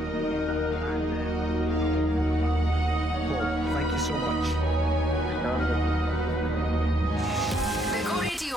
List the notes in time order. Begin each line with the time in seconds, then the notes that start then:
Already playing: D#1 D#2 F#3 D#4 F#4 A#4 D#5 F#5
0.00 A#3 D#4
0.23 D#4 F#4 A#4
0.47 A#3 D#4 F#6
0.71 D#4 F#4 G#4 F5
0.96 A#3 D#4 D#5
1.21 D#4 F#4
1.45 A#3 D#4
1.69 D#4 F#4 G#4 F5
1.94 A#3 D#4 D#5
2.08 F5
2.18 D#1 D#2 F#3 D#4 F#4 B4 F#5
2.43 B3 D#4 D#6
2.67 D#4 F#4 D#5
2.93 B3 D#4
3.16 D#4 F#4 C#5
3.39 B3 D#4 F6
3.65 D#4 F#4 B4 B5
3.90 B3 D#4
4.14 D#4 F#4 D#5
4.40 B3 D#4
4.62 D#4 F#4 C#5 G#5
4.88 B3 D#4
5.11 D#4 F#4 B4
5.37 B3 D#4
5.60 D#4 F#4 D#5 F#5 F6
5.85 B3 D#4
6.09 D#4 F#4 B4
6.34 B3 D#4
6.57 D#4 F#4 D#5
6.82 B3 D#4
7.06 G#1 G#2 F#3 D#4 F#4 G#4 C5 G#5
7.31 C4 G#4
7.55 D#4 F#4 C5
7.79 C4 G#4
8.04 D#4 F#4 G#4 D#6